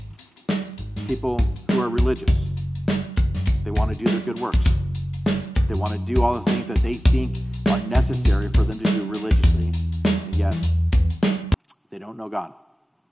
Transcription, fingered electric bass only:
0.79 0.93 G#1 medium
0.96 1.07 G#2 medium
1.09 1.33 G#1 medium
1.39 1.53 G#1 medium
2.28 3.01 F#1 loud
3.17 3.32 F#1 medium
3.36 3.45 F#2 medium
3.47 3.72 F#1 medium
3.77 3.91 F#1 medium
4.66 5.39 F#1 loud
5.56 5.70 F#1 medium
5.74 6.59 F#2 medium
7.06 7.79 B1 loud
7.95 8.09 B1 loud
8.12 8.22 B2 loud
8.26 8.50 B1 medium
8.55 8.69 B1 medium
9.44 10.17 E2 loud
10.32 10.47 E2 loud
10.50 10.60 E3 medium
10.62 10.87 E2 loud
10.93 11.07 E2 loud

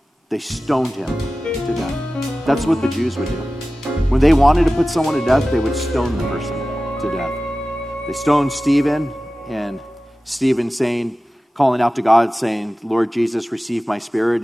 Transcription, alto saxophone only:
1.44 1.59 A#4 medium
1.58 1.81 F4 medium
1.79 1.94 C#4 medium
1.92 2.13 D#4 medium
2.15 2.29 C#4 medium
2.28 2.47 B3 medium
2.48 2.63 A#3 medium
2.62 2.82 A3 medium
2.82 2.89 C#4 medium
4.35 4.55 F#4 medium
4.58 4.73 E4 medium
4.72 4.97 F4 medium
4.95 5.09 A#4 medium
5.07 5.33 C#5 medium
5.31 5.43 B4 medium
5.46 6.11 C5 medium
6.21 10.21 C#5 medium

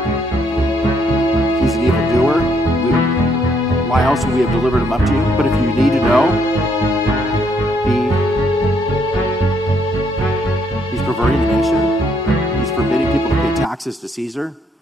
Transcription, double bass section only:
0.06 0.14 C#2 soft
0.32 0.40 C#2 soft
0.58 0.66 C#2 soft
0.83 0.91 C#2 medium
1.09 1.17 C#2 soft
1.35 1.43 C#2 soft
1.61 1.69 C#2 soft
1.88 1.96 E1 medium
2.14 2.22 E1 soft
2.40 2.48 E1 soft
2.66 2.74 E1 soft
2.92 3.00 E1 medium
3.18 3.26 E1 soft
3.43 3.51 E1 soft
3.69 3.77 E1 soft
3.95 4.03 E1 medium
4.22 4.30 E1 soft
4.48 4.56 E1 soft
4.74 4.82 E1 soft
5.00 5.08 G#1 medium
5.26 5.34 G#1 soft
5.52 5.60 G#1 soft
5.78 5.86 G#1 soft
6.04 6.12 G#1 medium
6.30 6.38 G#1 soft
6.56 6.64 G#1 soft
6.82 6.90 G#1 soft
7.07 7.15 G#1 medium
7.33 7.41 G#1 soft
7.59 7.67 G#1 soft
7.85 7.93 G#1 soft
8.11 8.19 F#1 soft
8.37 8.45 F#1 soft
8.63 8.71 F#1 soft
8.89 8.97 F#1 soft
9.14 9.22 F#1 soft
9.41 9.49 F#1 soft
9.67 9.75 F#1 soft
9.93 10.01 F#1 soft
10.19 10.27 F#1 soft
10.45 10.53 F#1 soft
10.72 10.80 F#1 soft
10.98 11.06 F#1 soft
11.23 11.31 C#2 medium
11.49 11.57 C#2 soft
11.75 11.83 C#2 soft
12.01 12.09 C#2 soft
12.27 12.35 C#2 soft
12.53 12.61 C#2 soft
12.80 12.88 C#2 soft
13.05 13.13 C#2 soft
13.31 13.39 C#2 medium
13.57 13.65 C#2 soft

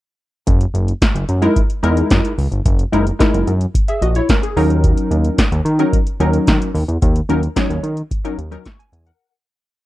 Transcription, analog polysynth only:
1.42 1.61 G#3 medium
1.42 1.61 D#4 medium
1.42 1.61 E4 medium
1.42 1.61 A#4 loud
1.83 2.33 G#3 medium
1.83 2.33 D#4 medium
1.83 2.33 E4 medium
1.83 2.33 A#4 loud
2.92 3.05 G#3 medium
2.92 3.05 D#4 medium
2.92 3.05 E4 medium
2.92 3.05 A#4 medium
3.19 3.50 G#3 medium
3.19 3.51 D#4 medium
3.19 3.51 E4 medium
3.19 3.51 A#4 medium
3.88 4.02 G#4 medium
3.88 4.01 E5 medium
4.02 4.15 F#4 medium
4.02 4.15 D#5 medium
4.16 4.29 E4 medium
4.16 4.29 C#5 medium
4.29 4.43 C#4 medium
4.29 4.42 A#4 medium
4.43 4.69 G#4 medium
4.57 5.44 F#3 medium
4.57 5.44 C#4 medium
4.57 5.44 D#4 medium
4.57 5.44 A#4 loud
5.79 5.98 F#3 medium
5.79 5.98 C#4 medium
5.79 5.98 D#4 medium
5.79 5.98 A#4 loud
6.20 6.69 F#3 loud
6.20 6.70 C#4 medium
6.20 6.70 D#4 medium
6.20 6.70 A#4 medium
7.29 7.42 F#3 medium
7.29 7.42 C#4 medium
7.29 7.42 D#4 medium
7.29 7.42 A#4 loud
7.56 7.87 F#3 medium
7.56 7.87 C#4 medium
7.56 7.87 D#4 medium
7.56 7.88 C#5 medium
8.24 8.37 F#3 medium
8.24 8.37 C#4 medium
8.24 8.37 D#4 medium
8.24 8.37 A#4 loud
8.51 8.64 F#3 medium
8.51 8.64 C#4 medium
8.51 8.64 D#4 medium
8.51 8.64 A#4 loud
8.65 8.78 C#6 medium
8.79 9.05 G#5 medium
9.07 9.33 A#4 medium
9.07 9.32 F#5 medium

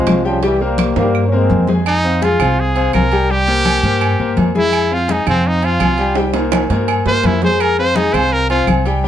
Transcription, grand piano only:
0.00 0.19 C4 medium
0.00 0.19 C5 medium
0.00 0.19 F5 medium
0.25 0.40 G3 medium
0.25 0.40 G4 medium
0.25 0.40 G5 medium
0.43 0.58 G3 medium
0.43 0.58 G4 medium
0.43 0.58 G5 medium
0.61 0.90 A#3 medium
0.61 0.91 A#4 medium
0.61 0.91 C5 medium
0.97 1.26 A#3 medium
0.97 1.26 A#4 medium
0.97 1.26 C5 medium
1.32 1.62 A#3 medium
1.32 1.62 A#4 medium
1.32 1.62 C5 medium
1.68 1.83 G#3 medium
1.68 1.83 G#4 medium
1.68 1.83 G#5 medium
2.04 2.19 C4 medium
2.04 2.19 C5 medium
2.04 2.19 F5 medium
2.22 2.37 G#3 medium
2.22 2.37 G#4 medium
2.22 2.37 G#5 medium
2.40 2.70 C4 medium
2.40 2.70 C5 medium
2.40 2.70 F5 medium
2.76 3.05 C4 medium
2.76 3.06 C5 medium
2.76 3.06 F5 medium
3.13 3.27 G3 medium
3.13 3.27 G4 medium
3.13 3.27 G5 medium
3.30 3.45 G3 medium
3.30 3.45 G4 medium
3.30 3.45 G5 medium
3.48 3.77 A#3 medium
3.48 3.77 A#4 medium
3.48 3.78 C5 medium
3.84 4.13 A#3 medium
3.84 4.13 A#4 medium
3.84 4.14 C5 medium
4.19 4.49 A#3 medium
4.19 4.49 A#4 medium
4.19 4.49 C5 medium
4.55 4.84 G#3 medium
4.55 4.85 G#4 medium
4.55 4.85 G#5 medium
4.91 5.06 C4 medium
4.91 5.06 C5 medium
4.91 5.06 F5 medium
5.10 5.24 G#3 medium
5.10 5.24 G#4 medium
5.10 5.24 G#5 medium
5.27 5.56 C4 medium
5.27 5.57 C5 medium
5.27 5.57 F5 medium
5.63 5.92 C4 medium
5.63 5.93 C5 medium
5.63 5.93 F5 medium
5.99 6.13 G3 medium
5.99 6.14 G4 medium
5.99 6.14 G5 medium
6.17 6.31 G3 medium
6.17 6.32 G4 medium
6.17 6.32 G5 medium
6.34 6.64 A#3 medium
6.34 6.64 A#4 medium
6.34 6.64 C5 medium
6.71 7.00 A#3 medium
6.71 7.00 A#4 medium
6.71 7.01 C5 medium
7.07 7.36 A#3 medium
7.07 7.36 A#4 medium
7.07 7.37 C5 medium
7.43 7.72 G#3 medium
7.43 7.72 G#4 medium
7.43 7.73 G#5 medium
7.79 7.93 C4 medium
7.79 7.93 C5 medium
7.79 7.94 F5 medium
7.97 8.11 G#3 medium
7.97 8.11 G#4 medium
7.97 8.11 G#5 medium
8.14 8.43 C4 medium
8.14 8.44 C5 medium
8.14 8.44 F5 medium
8.50 8.79 C4 medium
8.50 8.80 C5 medium
8.50 8.80 F5 medium
8.85 9.00 G3 medium
8.85 9.01 G4 loud
8.85 9.01 G5 medium
9.04 9.07 G3 medium
9.04 9.07 G4 medium

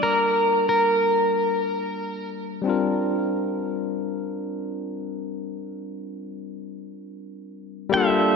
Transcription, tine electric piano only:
0.00 2.60 G3 medium
0.00 2.61 A#3 medium
0.00 2.62 D4 medium
0.00 2.63 F4 medium
0.00 2.64 A5 medium
2.62 7.87 G3 medium
2.62 7.88 C4 medium
2.62 7.89 D4 medium
2.67 7.90 F4 medium
2.67 7.91 A#4 medium
7.89 8.36 G3 loud
7.89 8.36 A#3 medium
7.89 8.36 D4 medium
7.95 8.36 F4 medium
7.95 8.36 A4 loud

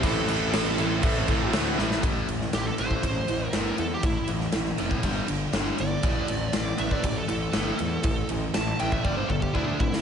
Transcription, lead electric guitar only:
0.07 1.51 A4 medium
2.55 2.66 G4 medium
2.66 2.78 A4 medium
2.80 3.47 C5 medium
3.47 3.76 A#4 medium
3.79 3.91 A4 medium
3.94 4.05 G4 medium
4.06 4.29 E4 loud
5.80 6.77 D5 loud
6.79 6.92 E5 medium
6.92 7.16 D5 medium
7.17 7.28 A4 medium
7.29 8.27 A4 medium
8.54 8.79 A5 loud
8.80 8.92 G5 medium
8.92 9.04 E5 medium
9.04 9.17 D5 loud
9.17 9.30 C5 medium
9.28 9.42 A4 loud
9.42 9.55 G4 medium
9.55 9.66 E4 medium
9.67 9.80 D4 medium
9.80 10.01 E4 medium

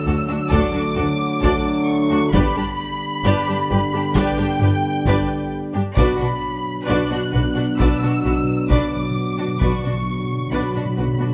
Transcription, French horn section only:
0.00 2.29 A3 medium
0.00 2.29 D4 medium
2.32 5.78 B3 medium
2.32 5.78 D4 medium
5.95 9.56 B3 medium
5.95 9.56 D4 medium
9.61 11.34 B3 soft
9.61 11.34 D4 soft

